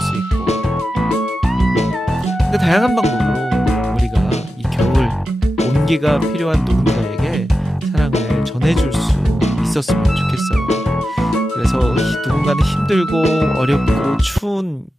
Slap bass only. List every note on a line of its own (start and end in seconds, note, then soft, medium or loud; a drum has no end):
0.00 0.10 F#1 loud
0.31 muted slap bass stroke soft
0.48 muted slap bass stroke soft
0.64 0.77 E1 medium
0.96 1.09 A1 loud
1.43 1.76 B1 medium
1.76 1.89 A1 medium
2.07 2.21 E1 loud
2.40 2.66 F#1 loud
2.87 muted slap bass stroke medium
3.04 muted slap bass stroke soft
3.20 3.33 C#2 medium
3.52 3.65 B1 loud
3.68 3.94 A1 loud
4.16 4.29 F#1 medium
4.64 4.77 E1 medium
4.80 4.95 E1 loud
4.95 5.21 F#1 loud
5.43 muted slap bass stroke medium
5.59 muted slap bass stroke soft
5.75 5.88 E1 medium
6.07 6.20 A1 loud
6.54 6.81 B1 loud
6.86 7.00 A1 loud
7.18 7.31 E1 medium
7.50 7.77 F#1 loud
7.98 muted slap bass stroke medium
8.14 muted slap bass stroke medium
8.30 8.43 C#2 medium
8.62 8.75 B1 medium
8.94 9.07 A1 medium
9.09 9.26 F#1 medium
9.26 9.39 E1 medium
9.41 9.54 B1 loud
9.57 9.71 A1 medium
9.89 10.02 A1 medium
10.05 10.32 F#1 loud
10.53 muted slap bass stroke soft
10.70 muted slap bass stroke soft
10.86 10.99 E1 medium
11.17 11.30 A1 loud
11.65 11.97 B1 medium
11.97 12.10 A1 medium
12.29 12.42 E1 medium
12.61 12.87 F#1 loud
13.09 muted slap bass stroke medium
13.25 muted slap bass stroke soft
13.41 13.54 C#2 medium
13.73 13.86 B1 loud
13.88 14.14 A1 loud